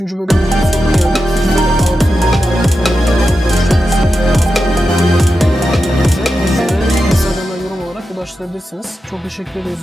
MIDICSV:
0, 0, Header, 1, 8, 480
1, 0, Start_track
1, 0, Key_signature, -3, "major"
1, 0, Tempo, 425532
1, 343, Time_signature, 4, 2, 24, 8
1, 10918, End_track
2, 0, Start_track
2, 0, Title_t, "Digital synth lead"
2, 0, Program_c, 0, 84
2, 341, Note_on_c, 0, 91, 88
2, 1638, Note_off_c, 0, 91, 0
2, 1668, Note_on_c, 0, 91, 111
2, 1995, Note_off_c, 0, 91, 0
2, 2022, Note_on_c, 0, 91, 84
2, 2140, Note_off_c, 0, 91, 0
2, 2259, Note_on_c, 0, 92, 90
2, 3557, Note_off_c, 0, 92, 0
2, 3589, Note_on_c, 0, 92, 107
2, 3915, Note_off_c, 0, 92, 0
2, 3943, Note_on_c, 0, 91, 88
2, 4061, Note_off_c, 0, 91, 0
2, 4184, Note_on_c, 0, 91, 91
2, 5479, Note_off_c, 0, 91, 0
2, 5511, Note_on_c, 0, 91, 113
2, 5836, Note_off_c, 0, 91, 0
2, 5864, Note_on_c, 0, 91, 85
2, 5982, Note_off_c, 0, 91, 0
2, 6102, Note_on_c, 0, 94, 88
2, 7398, Note_off_c, 0, 94, 0
2, 7671, Note_on_c, 0, 91, 101
2, 7756, Note_off_c, 0, 91, 0
2, 7785, Note_on_c, 0, 96, 105
2, 7997, Note_off_c, 0, 96, 0
2, 8025, Note_on_c, 0, 91, 95
2, 8205, Note_off_c, 0, 91, 0
2, 10918, End_track
3, 0, Start_track
3, 0, Title_t, "Kalimba"
3, 0, Program_c, 1, 108
3, 580, Note_on_c, 1, 79, 93
3, 682, Note_off_c, 1, 79, 0
3, 707, Note_on_c, 1, 75, 92
3, 781, Note_off_c, 1, 75, 0
3, 821, Note_on_c, 1, 75, 79
3, 903, Note_off_c, 1, 75, 0
3, 1185, Note_on_c, 1, 79, 90
3, 1260, Note_off_c, 1, 79, 0
3, 1780, Note_on_c, 1, 82, 91
3, 1862, Note_off_c, 1, 82, 0
3, 1912, Note_on_c, 1, 82, 77
3, 1983, Note_off_c, 1, 82, 0
3, 2505, Note_on_c, 1, 82, 94
3, 2605, Note_off_c, 1, 82, 0
3, 2628, Note_on_c, 1, 79, 97
3, 3298, Note_off_c, 1, 79, 0
3, 4422, Note_on_c, 1, 79, 94
3, 4524, Note_off_c, 1, 79, 0
3, 4548, Note_on_c, 1, 75, 94
3, 4621, Note_off_c, 1, 75, 0
3, 4663, Note_on_c, 1, 75, 80
3, 4744, Note_off_c, 1, 75, 0
3, 5031, Note_on_c, 1, 79, 90
3, 5103, Note_off_c, 1, 79, 0
3, 5382, Note_on_c, 1, 77, 90
3, 5463, Note_off_c, 1, 77, 0
3, 5506, Note_on_c, 1, 77, 81
3, 5580, Note_off_c, 1, 77, 0
3, 6100, Note_on_c, 1, 75, 97
3, 6314, Note_off_c, 1, 75, 0
3, 6343, Note_on_c, 1, 77, 96
3, 6555, Note_off_c, 1, 77, 0
3, 7430, Note_on_c, 1, 77, 94
3, 7520, Note_off_c, 1, 77, 0
3, 7540, Note_on_c, 1, 77, 93
3, 8021, Note_off_c, 1, 77, 0
3, 10918, End_track
4, 0, Start_track
4, 0, Title_t, "Supersaw synth"
4, 0, Program_c, 2, 81
4, 341, Note_on_c, 2, 51, 81
4, 341, Note_on_c, 2, 63, 71
4, 341, Note_on_c, 2, 74, 73
4, 341, Note_on_c, 2, 79, 87
4, 342, Note_on_c, 2, 77, 70
4, 1638, Note_off_c, 2, 51, 0
4, 1638, Note_off_c, 2, 63, 0
4, 1638, Note_off_c, 2, 74, 0
4, 1638, Note_off_c, 2, 77, 0
4, 1638, Note_off_c, 2, 79, 0
4, 1666, Note_on_c, 2, 77, 88
4, 1667, Note_on_c, 2, 51, 98
4, 1667, Note_on_c, 2, 63, 93
4, 1667, Note_on_c, 2, 74, 90
4, 1667, Note_on_c, 2, 79, 109
4, 1994, Note_off_c, 2, 51, 0
4, 1994, Note_off_c, 2, 63, 0
4, 1994, Note_off_c, 2, 74, 0
4, 1994, Note_off_c, 2, 77, 0
4, 1994, Note_off_c, 2, 79, 0
4, 2022, Note_on_c, 2, 51, 78
4, 2022, Note_on_c, 2, 63, 72
4, 2022, Note_on_c, 2, 74, 71
4, 2022, Note_on_c, 2, 77, 71
4, 2022, Note_on_c, 2, 79, 87
4, 2140, Note_off_c, 2, 79, 0
4, 2141, Note_off_c, 2, 51, 0
4, 2141, Note_off_c, 2, 63, 0
4, 2141, Note_off_c, 2, 74, 0
4, 2141, Note_off_c, 2, 77, 0
4, 2261, Note_on_c, 2, 65, 74
4, 2261, Note_on_c, 2, 75, 73
4, 2262, Note_on_c, 2, 58, 79
4, 2262, Note_on_c, 2, 72, 75
4, 2262, Note_on_c, 2, 80, 87
4, 3558, Note_off_c, 2, 58, 0
4, 3558, Note_off_c, 2, 65, 0
4, 3558, Note_off_c, 2, 72, 0
4, 3558, Note_off_c, 2, 75, 0
4, 3558, Note_off_c, 2, 80, 0
4, 3587, Note_on_c, 2, 65, 93
4, 3587, Note_on_c, 2, 72, 90
4, 3587, Note_on_c, 2, 75, 88
4, 3588, Note_on_c, 2, 58, 101
4, 3588, Note_on_c, 2, 80, 111
4, 3914, Note_off_c, 2, 65, 0
4, 3914, Note_off_c, 2, 72, 0
4, 3914, Note_off_c, 2, 75, 0
4, 3915, Note_off_c, 2, 58, 0
4, 3915, Note_off_c, 2, 80, 0
4, 3941, Note_on_c, 2, 53, 80
4, 3941, Note_on_c, 2, 65, 75
4, 3941, Note_on_c, 2, 68, 73
4, 3941, Note_on_c, 2, 75, 74
4, 3941, Note_on_c, 2, 79, 88
4, 4060, Note_off_c, 2, 53, 0
4, 4060, Note_off_c, 2, 65, 0
4, 4060, Note_off_c, 2, 68, 0
4, 4060, Note_off_c, 2, 75, 0
4, 4060, Note_off_c, 2, 79, 0
4, 4180, Note_on_c, 2, 53, 80
4, 4180, Note_on_c, 2, 65, 72
4, 4180, Note_on_c, 2, 68, 72
4, 4180, Note_on_c, 2, 75, 73
4, 4180, Note_on_c, 2, 79, 85
4, 5477, Note_off_c, 2, 53, 0
4, 5477, Note_off_c, 2, 65, 0
4, 5477, Note_off_c, 2, 68, 0
4, 5477, Note_off_c, 2, 75, 0
4, 5477, Note_off_c, 2, 79, 0
4, 5507, Note_on_c, 2, 65, 91
4, 5508, Note_on_c, 2, 53, 100
4, 5508, Note_on_c, 2, 68, 93
4, 5508, Note_on_c, 2, 75, 93
4, 5508, Note_on_c, 2, 79, 109
4, 5834, Note_off_c, 2, 65, 0
4, 5835, Note_off_c, 2, 53, 0
4, 5835, Note_off_c, 2, 68, 0
4, 5835, Note_off_c, 2, 75, 0
4, 5835, Note_off_c, 2, 79, 0
4, 5862, Note_on_c, 2, 53, 81
4, 5862, Note_on_c, 2, 65, 74
4, 5862, Note_on_c, 2, 75, 72
4, 5862, Note_on_c, 2, 79, 88
4, 5863, Note_on_c, 2, 68, 73
4, 5981, Note_off_c, 2, 53, 0
4, 5981, Note_off_c, 2, 65, 0
4, 5981, Note_off_c, 2, 68, 0
4, 5981, Note_off_c, 2, 75, 0
4, 5981, Note_off_c, 2, 79, 0
4, 6100, Note_on_c, 2, 82, 87
4, 6101, Note_on_c, 2, 60, 80
4, 6101, Note_on_c, 2, 67, 75
4, 6101, Note_on_c, 2, 74, 73
4, 6101, Note_on_c, 2, 75, 75
4, 7397, Note_off_c, 2, 82, 0
4, 7398, Note_off_c, 2, 60, 0
4, 7398, Note_off_c, 2, 67, 0
4, 7398, Note_off_c, 2, 74, 0
4, 7398, Note_off_c, 2, 75, 0
4, 7668, Note_on_c, 2, 60, 90
4, 7668, Note_on_c, 2, 79, 105
4, 7669, Note_on_c, 2, 67, 88
4, 7669, Note_on_c, 2, 74, 85
4, 7669, Note_on_c, 2, 75, 88
4, 7755, Note_off_c, 2, 60, 0
4, 7755, Note_off_c, 2, 67, 0
4, 7755, Note_off_c, 2, 74, 0
4, 7755, Note_off_c, 2, 75, 0
4, 7755, Note_off_c, 2, 79, 0
4, 7783, Note_on_c, 2, 67, 88
4, 7783, Note_on_c, 2, 74, 89
4, 7783, Note_on_c, 2, 75, 87
4, 7783, Note_on_c, 2, 84, 107
4, 7784, Note_on_c, 2, 60, 95
4, 7995, Note_off_c, 2, 67, 0
4, 7995, Note_off_c, 2, 74, 0
4, 7995, Note_off_c, 2, 75, 0
4, 7995, Note_off_c, 2, 84, 0
4, 7996, Note_off_c, 2, 60, 0
4, 8023, Note_on_c, 2, 74, 80
4, 8024, Note_on_c, 2, 51, 88
4, 8024, Note_on_c, 2, 63, 80
4, 8024, Note_on_c, 2, 77, 77
4, 8024, Note_on_c, 2, 79, 95
4, 8204, Note_off_c, 2, 51, 0
4, 8204, Note_off_c, 2, 63, 0
4, 8204, Note_off_c, 2, 74, 0
4, 8204, Note_off_c, 2, 77, 0
4, 8204, Note_off_c, 2, 79, 0
4, 10918, End_track
5, 0, Start_track
5, 0, Title_t, "Tine electric piano"
5, 0, Program_c, 3, 4
5, 319, Note_on_c, 3, 55, 96
5, 334, Note_on_c, 3, 63, 87
5, 349, Note_on_c, 3, 65, 86
5, 365, Note_on_c, 3, 74, 106
5, 556, Control_c, 3, 64, 127
5, 1264, Note_off_c, 3, 55, 0
5, 1271, Note_off_c, 3, 63, 0
5, 1278, Note_off_c, 3, 65, 0
5, 1278, Note_on_c, 3, 55, 88
5, 1286, Note_off_c, 3, 74, 0
5, 1294, Note_on_c, 3, 63, 80
5, 1308, Note_on_c, 3, 65, 77
5, 1324, Note_on_c, 3, 74, 93
5, 2223, Note_off_c, 3, 55, 0
5, 2231, Note_off_c, 3, 63, 0
5, 2238, Note_off_c, 3, 65, 0
5, 2246, Note_off_c, 3, 74, 0
5, 2253, Note_on_c, 3, 58, 87
5, 2260, Note_on_c, 3, 63, 80
5, 2268, Note_on_c, 3, 68, 80
5, 2275, Note_on_c, 3, 72, 96
5, 2277, Control_c, 3, 64, 0
5, 2420, Note_off_c, 3, 58, 0
5, 2423, Note_off_c, 3, 63, 0
5, 2427, Note_off_c, 3, 68, 0
5, 2431, Note_off_c, 3, 72, 0
5, 2485, Control_c, 3, 64, 127
5, 3453, Note_on_c, 3, 58, 93
5, 3459, Note_on_c, 3, 63, 84
5, 3467, Note_on_c, 3, 68, 87
5, 3474, Note_on_c, 3, 74, 99
5, 3924, Note_off_c, 3, 58, 0
5, 3927, Note_off_c, 3, 63, 0
5, 3931, Note_off_c, 3, 68, 0
5, 3934, Note_off_c, 3, 74, 0
5, 3955, Control_c, 3, 64, 0
5, 4154, Control_c, 3, 64, 127
5, 4160, Note_on_c, 3, 56, 99
5, 4176, Note_on_c, 3, 65, 89
5, 4191, Note_on_c, 3, 79, 90
5, 4206, Note_on_c, 3, 75, 109
5, 5104, Note_off_c, 3, 56, 0
5, 5112, Note_off_c, 3, 65, 0
5, 5119, Note_off_c, 3, 79, 0
5, 5120, Note_on_c, 3, 56, 85
5, 5127, Note_off_c, 3, 75, 0
5, 5136, Note_on_c, 3, 65, 81
5, 5152, Note_on_c, 3, 67, 81
5, 5166, Note_on_c, 3, 75, 95
5, 6064, Note_off_c, 3, 56, 0
5, 6072, Note_off_c, 3, 65, 0
5, 6080, Note_off_c, 3, 67, 0
5, 6087, Note_off_c, 3, 75, 0
5, 6089, Note_on_c, 3, 58, 87
5, 6097, Note_on_c, 3, 63, 80
5, 6104, Note_on_c, 3, 67, 81
5, 6111, Note_on_c, 3, 72, 100
5, 6115, Control_c, 3, 64, 0
5, 6258, Note_off_c, 3, 58, 0
5, 6262, Note_off_c, 3, 63, 0
5, 6265, Note_off_c, 3, 67, 0
5, 6269, Note_off_c, 3, 72, 0
5, 6317, Control_c, 3, 64, 127
5, 7404, Note_on_c, 3, 58, 94
5, 7419, Note_on_c, 3, 63, 88
5, 7434, Note_on_c, 3, 67, 89
5, 7450, Note_on_c, 3, 74, 104
5, 7983, Note_off_c, 3, 58, 0
5, 7989, Note_on_c, 3, 55, 90
5, 7990, Note_off_c, 3, 63, 0
5, 7998, Note_off_c, 3, 67, 0
5, 8006, Note_off_c, 3, 74, 0
5, 8012, Note_on_c, 3, 63, 82
5, 8034, Note_on_c, 3, 65, 78
5, 8035, Control_c, 3, 64, 0
5, 8057, Note_on_c, 3, 74, 98
5, 8186, Note_off_c, 3, 55, 0
5, 8198, Note_off_c, 3, 63, 0
5, 8210, Note_off_c, 3, 65, 0
5, 8222, Note_off_c, 3, 74, 0
5, 10918, End_track
6, 0, Start_track
6, 0, Title_t, "Analog synth pad"
6, 0, Program_c, 4, 89
6, 339, Note_on_c, 4, 51, 82
6, 339, Note_on_c, 4, 74, 73
6, 341, Note_on_c, 4, 65, 75
6, 341, Note_on_c, 4, 67, 91
6, 2241, Note_off_c, 4, 51, 0
6, 2242, Note_off_c, 4, 74, 0
6, 2243, Note_off_c, 4, 65, 0
6, 2243, Note_off_c, 4, 67, 0
6, 2263, Note_on_c, 4, 56, 83
6, 2263, Note_on_c, 4, 58, 74
6, 2264, Note_on_c, 4, 63, 88
6, 3926, Note_off_c, 4, 56, 0
6, 3926, Note_off_c, 4, 58, 0
6, 3940, Note_on_c, 4, 79, 71
6, 3941, Note_on_c, 4, 53, 79
6, 3941, Note_on_c, 4, 56, 86
6, 6079, Note_off_c, 4, 79, 0
6, 6080, Note_off_c, 4, 53, 0
6, 6080, Note_off_c, 4, 56, 0
6, 6105, Note_on_c, 4, 58, 74
6, 6107, Note_on_c, 4, 48, 84
6, 7978, Note_off_c, 4, 63, 0
6, 8005, Note_off_c, 4, 58, 0
6, 8006, Note_off_c, 4, 48, 0
6, 10918, End_track
7, 0, Start_track
7, 0, Title_t, "Detuned saw bass"
7, 0, Program_c, 5, 39
7, 340, Note_on_c, 5, 27, 93
7, 1642, Note_off_c, 5, 27, 0
7, 1668, Note_on_c, 5, 27, 96
7, 1999, Note_off_c, 5, 27, 0
7, 2021, Note_on_c, 5, 27, 93
7, 2239, Note_off_c, 5, 27, 0
7, 2260, Note_on_c, 5, 34, 93
7, 3562, Note_off_c, 5, 34, 0
7, 3587, Note_on_c, 5, 34, 96
7, 3941, Note_on_c, 5, 29, 97
7, 3958, Note_off_c, 5, 34, 0
7, 4159, Note_off_c, 5, 29, 0
7, 4181, Note_on_c, 5, 29, 96
7, 5483, Note_off_c, 5, 29, 0
7, 5507, Note_on_c, 5, 41, 96
7, 5839, Note_off_c, 5, 41, 0
7, 5862, Note_on_c, 5, 41, 98
7, 6079, Note_off_c, 5, 41, 0
7, 6102, Note_on_c, 5, 36, 96
7, 7373, Note_off_c, 5, 36, 0
7, 7669, Note_on_c, 5, 36, 101
7, 7760, Note_off_c, 5, 36, 0
7, 7781, Note_on_c, 5, 36, 97
7, 7999, Note_off_c, 5, 36, 0
7, 8022, Note_on_c, 5, 27, 96
7, 8245, Note_off_c, 5, 27, 0
7, 10918, End_track
8, 0, Start_track
8, 0, Title_t, "Drums"
8, 340, Note_on_c, 9, 36, 121
8, 341, Note_on_c, 9, 42, 84
8, 453, Note_off_c, 9, 36, 0
8, 454, Note_off_c, 9, 42, 0
8, 583, Note_on_c, 9, 42, 70
8, 695, Note_off_c, 9, 42, 0
8, 707, Note_on_c, 9, 36, 59
8, 820, Note_off_c, 9, 36, 0
8, 821, Note_on_c, 9, 42, 86
8, 934, Note_off_c, 9, 42, 0
8, 1061, Note_on_c, 9, 36, 107
8, 1062, Note_on_c, 9, 42, 56
8, 1104, Note_off_c, 9, 42, 0
8, 1104, Note_on_c, 9, 42, 73
8, 1141, Note_off_c, 9, 42, 0
8, 1141, Note_on_c, 9, 42, 90
8, 1174, Note_off_c, 9, 36, 0
8, 1254, Note_off_c, 9, 42, 0
8, 1302, Note_on_c, 9, 38, 120
8, 1302, Note_on_c, 9, 42, 85
8, 1415, Note_off_c, 9, 38, 0
8, 1415, Note_off_c, 9, 42, 0
8, 1541, Note_on_c, 9, 42, 67
8, 1654, Note_off_c, 9, 42, 0
8, 1780, Note_on_c, 9, 42, 82
8, 1893, Note_off_c, 9, 42, 0
8, 2021, Note_on_c, 9, 36, 108
8, 2021, Note_on_c, 9, 46, 91
8, 2063, Note_on_c, 9, 42, 69
8, 2101, Note_off_c, 9, 42, 0
8, 2101, Note_on_c, 9, 42, 83
8, 2133, Note_off_c, 9, 46, 0
8, 2134, Note_off_c, 9, 36, 0
8, 2214, Note_off_c, 9, 42, 0
8, 2261, Note_on_c, 9, 36, 124
8, 2261, Note_on_c, 9, 42, 82
8, 2373, Note_off_c, 9, 42, 0
8, 2374, Note_off_c, 9, 36, 0
8, 2500, Note_on_c, 9, 42, 68
8, 2613, Note_off_c, 9, 42, 0
8, 2627, Note_on_c, 9, 38, 38
8, 2628, Note_on_c, 9, 36, 64
8, 2740, Note_off_c, 9, 38, 0
8, 2740, Note_on_c, 9, 42, 83
8, 2741, Note_off_c, 9, 36, 0
8, 2853, Note_off_c, 9, 42, 0
8, 2981, Note_on_c, 9, 36, 112
8, 2981, Note_on_c, 9, 42, 54
8, 3024, Note_off_c, 9, 42, 0
8, 3024, Note_on_c, 9, 42, 69
8, 3062, Note_off_c, 9, 42, 0
8, 3062, Note_on_c, 9, 42, 82
8, 3094, Note_off_c, 9, 36, 0
8, 3175, Note_off_c, 9, 42, 0
8, 3221, Note_on_c, 9, 38, 126
8, 3221, Note_on_c, 9, 42, 82
8, 3334, Note_off_c, 9, 38, 0
8, 3334, Note_off_c, 9, 42, 0
8, 3461, Note_on_c, 9, 42, 64
8, 3574, Note_off_c, 9, 42, 0
8, 3701, Note_on_c, 9, 42, 82
8, 3702, Note_on_c, 9, 36, 62
8, 3814, Note_off_c, 9, 42, 0
8, 3815, Note_off_c, 9, 36, 0
8, 3941, Note_on_c, 9, 46, 94
8, 3984, Note_on_c, 9, 42, 66
8, 4021, Note_off_c, 9, 42, 0
8, 4021, Note_on_c, 9, 42, 81
8, 4054, Note_off_c, 9, 46, 0
8, 4134, Note_off_c, 9, 42, 0
8, 4181, Note_on_c, 9, 36, 127
8, 4182, Note_on_c, 9, 42, 80
8, 4294, Note_off_c, 9, 36, 0
8, 4295, Note_off_c, 9, 42, 0
8, 4423, Note_on_c, 9, 42, 65
8, 4536, Note_off_c, 9, 42, 0
8, 4548, Note_on_c, 9, 36, 63
8, 4660, Note_off_c, 9, 36, 0
8, 4663, Note_on_c, 9, 42, 82
8, 4775, Note_off_c, 9, 42, 0
8, 4902, Note_on_c, 9, 36, 109
8, 4903, Note_on_c, 9, 42, 51
8, 4945, Note_off_c, 9, 42, 0
8, 4945, Note_on_c, 9, 42, 66
8, 4982, Note_off_c, 9, 42, 0
8, 4982, Note_on_c, 9, 42, 84
8, 5015, Note_off_c, 9, 36, 0
8, 5095, Note_off_c, 9, 42, 0
8, 5143, Note_on_c, 9, 38, 125
8, 5143, Note_on_c, 9, 42, 80
8, 5256, Note_off_c, 9, 38, 0
8, 5256, Note_off_c, 9, 42, 0
8, 5381, Note_on_c, 9, 42, 64
8, 5494, Note_off_c, 9, 42, 0
8, 5622, Note_on_c, 9, 42, 81
8, 5734, Note_off_c, 9, 42, 0
8, 5862, Note_on_c, 9, 36, 113
8, 5862, Note_on_c, 9, 46, 90
8, 5903, Note_on_c, 9, 42, 65
8, 5942, Note_off_c, 9, 42, 0
8, 5942, Note_on_c, 9, 42, 81
8, 5974, Note_off_c, 9, 36, 0
8, 5974, Note_off_c, 9, 46, 0
8, 6055, Note_off_c, 9, 42, 0
8, 6101, Note_on_c, 9, 42, 75
8, 6102, Note_on_c, 9, 36, 126
8, 6214, Note_off_c, 9, 36, 0
8, 6214, Note_off_c, 9, 42, 0
8, 6342, Note_on_c, 9, 42, 64
8, 6455, Note_off_c, 9, 42, 0
8, 6468, Note_on_c, 9, 36, 63
8, 6469, Note_on_c, 9, 38, 38
8, 6581, Note_off_c, 9, 36, 0
8, 6581, Note_on_c, 9, 42, 78
8, 6582, Note_off_c, 9, 38, 0
8, 6694, Note_off_c, 9, 42, 0
8, 6821, Note_on_c, 9, 42, 49
8, 6822, Note_on_c, 9, 36, 111
8, 6863, Note_off_c, 9, 42, 0
8, 6863, Note_on_c, 9, 42, 68
8, 6900, Note_off_c, 9, 42, 0
8, 6900, Note_on_c, 9, 42, 84
8, 6935, Note_off_c, 9, 36, 0
8, 7013, Note_off_c, 9, 42, 0
8, 7060, Note_on_c, 9, 38, 127
8, 7060, Note_on_c, 9, 42, 77
8, 7173, Note_off_c, 9, 38, 0
8, 7173, Note_off_c, 9, 42, 0
8, 7300, Note_on_c, 9, 42, 63
8, 7413, Note_off_c, 9, 42, 0
8, 7542, Note_on_c, 9, 36, 66
8, 7542, Note_on_c, 9, 42, 76
8, 7654, Note_off_c, 9, 42, 0
8, 7655, Note_off_c, 9, 36, 0
8, 7782, Note_on_c, 9, 46, 94
8, 7825, Note_on_c, 9, 42, 62
8, 7863, Note_off_c, 9, 42, 0
8, 7863, Note_on_c, 9, 42, 79
8, 7894, Note_off_c, 9, 46, 0
8, 7976, Note_off_c, 9, 42, 0
8, 8022, Note_on_c, 9, 49, 86
8, 8023, Note_on_c, 9, 36, 114
8, 8135, Note_off_c, 9, 36, 0
8, 8135, Note_off_c, 9, 49, 0
8, 10918, End_track
0, 0, End_of_file